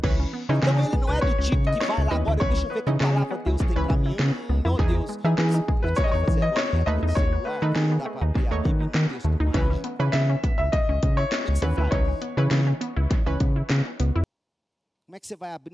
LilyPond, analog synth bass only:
\new Staff \with { instrumentName = "Analog synth bass" } { \clef bass \time 4/4 \key cis \minor \tempo 4 = 101 cis,8 r16 cis16 cis8 r16 cis,16 r16 cis,16 cis8 r16 cis,16 dis,16 d,16 | cis,8 r16 cis16 cis8 r16 cis,16 r16 cis,16 cis8 cis16 r16 cis,16 eis,16 | e,8 r16 e16 e8 r16 e,16 r16 e,16 e8 r16 e,16 dis,16 e,16 | dis,8 r16 dis16 dis8 r16 dis,16 r16 dis,16 dis8 dis16 r16 dis,16 d,16 |
cis,8 r16 cis16 cis8 r16 cis,16 r16 cis,16 cis8 r16 cis,16 dis,16 d,16 | cis,8 r16 cis16 cis8 r16 cis,16 r16 cis,16 cis8 cis16 r16 cis,16 eis,16 | }